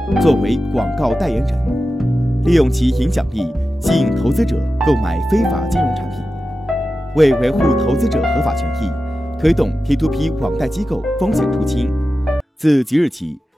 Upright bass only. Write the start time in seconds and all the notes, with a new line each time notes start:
0.11 G1
1.36 B1
1.68 F1
2.00 B1
3.23 D2
3.55 C#2
3.86 C2
5.72 G1
7.59 C#2
9.46 G#1
11.32 C2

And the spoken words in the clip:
作为广告代言人，利用其影响力吸引投资者购买非法金融产品。为维护投资者合法权益，推动 P2P 网贷机构风险出清，自即日起，